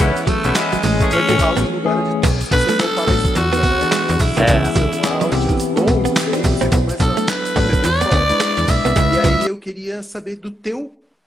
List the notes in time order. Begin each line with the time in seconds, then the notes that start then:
Already playing: E3 B3 C#4 G#4
0.00 C#2 E3 G#3 B3 C#4 E4
0.16 closed hi-hat, shaker
0.27 F#3 A3, kick, closed hi-hat, tambourine
0.44 B1 B3 C#4 E4, muted clean electric guitar stroke, closed hi-hat, shaker
0.55 G#3 B3 C#4 E4, muted clean electric guitar stroke, snare, clap, closed hi-hat, tambourine, shaker
0.72 A1 F#3, closed hi-hat, shaker
0.83 A1 E3 G#3 A3 C#4 G#4, open hi-hat, tambourine, shaker
1.00 A3 C#4 G#4, kick, closed hi-hat, shaker
1.11 A2 C#4, closed hi-hat, shaker
1.28 A2 A3, closed hi-hat, shaker
1.39 muted clean electric guitar stroke, kick, closed hi-hat, tambourine, shaker
1.57 A1 B3, closed hi-hat, shaker
1.85 E3 A3 C#4 G#4
2.23 B1 B3, kick, closed hi-hat, crash, tambourine, shaker
2.41 closed hi-hat, shaker
2.51 B1 F#3 B3 D4 A4 B4, muted clean electric guitar stroke, kick, closed hi-hat, tambourine
2.68 A3, closed hi-hat, shaker
2.79 A4, snare, clap, closed hi-hat, tambourine, shaker
2.97 closed hi-hat, shaker
3.07 A1 F#3 A3 B3 D4 A4, kick, open hi-hat, tambourine
3.25 kick, closed hi-hat, shaker
3.35 E2 F#4, muted clean electric guitar stroke, closed hi-hat, shaker
3.53 B3, closed hi-hat, shaker
3.63 D2 B3, kick, closed hi-hat, tambourine
3.81 E3 B3 D4 G#4, closed hi-hat, shaker
3.91 G#3, snare, clap, closed hi-hat, tambourine, shaker
4.09 E2, muted clean electric guitar stroke, closed hi-hat, shaker
4.19 B1 E4, kick, open hi-hat, tambourine, shaker
4.37 C2 B3, closed hi-hat, shaker
4.47 C#2 E3 G#3 B3 C#4 G#4, kick, closed hi-hat, tambourine, shaker
4.65 closed hi-hat, shaker
4.76 C#2 F#3, kick, closed hi-hat, tambourine
4.93 muted clean electric guitar stroke, closed hi-hat, shaker
5.03 E3 B3 C#4 G#4, muted clean electric guitar stroke, snare, clap, closed hi-hat, tambourine, shaker
5.21 F#3, closed hi-hat, shaker
5.32 C2 E3 G3 B3 C4 G4, open hi-hat, tambourine
5.49 kick, closed hi-hat, shaker
5.60 closed hi-hat, shaker
5.77 E3 A3 B3 C4 E4, closed hi-hat, shaker
5.87 B1, muted clean electric guitar stroke, kick, closed hi-hat, tambourine
6.05 B3, closed hi-hat, shaker
6.16 snare, clap, closed hi-hat, tambourine, shaker
6.33 C4 F#4 D5, closed hi-hat, shaker
6.44 B1 G4 E5, muted clean electric guitar stroke, kick, open hi-hat, tambourine, shaker
6.61 A#1 C4 E4 C5, closed hi-hat, shaker
6.72 B1 B3, kick, closed hi-hat, tambourine, shaker
6.89 closed hi-hat, shaker
7.00 B1 F#3 B3 D4 A4, muted clean electric guitar stroke, kick, closed hi-hat, tambourine
7.17 A3, closed hi-hat, shaker
7.28 B4, snare, clap, closed hi-hat, tambourine, shaker
7.45 closed hi-hat, shaker
7.56 A1 F#3 A3 B3 D4 A4, kick, open hi-hat, tambourine
7.73 kick, closed hi-hat, shaker
7.84 E2 D5, muted clean electric guitar stroke, closed hi-hat, shaker
8.01 B3, closed hi-hat, shaker
8.11 D2 B3, kick, closed hi-hat, tambourine
8.29 G#3 D4 E4 B4, closed hi-hat, shaker
8.40 G#3, snare, clap, closed hi-hat, tambourine, shaker
8.57 E2, muted clean electric guitar stroke, closed hi-hat, shaker
8.68 B1 E5, kick, open hi-hat, tambourine, shaker
8.85 C2 B3, closed hi-hat, shaker
8.96 C#2 G#3 C#4 E4 B4, kick, closed hi-hat, tambourine, shaker
9.13 closed hi-hat, shaker
9.24 C#2 F#3, kick, closed hi-hat, tambourine, shaker
9.41 muted clean electric guitar stroke, closed hi-hat, shaker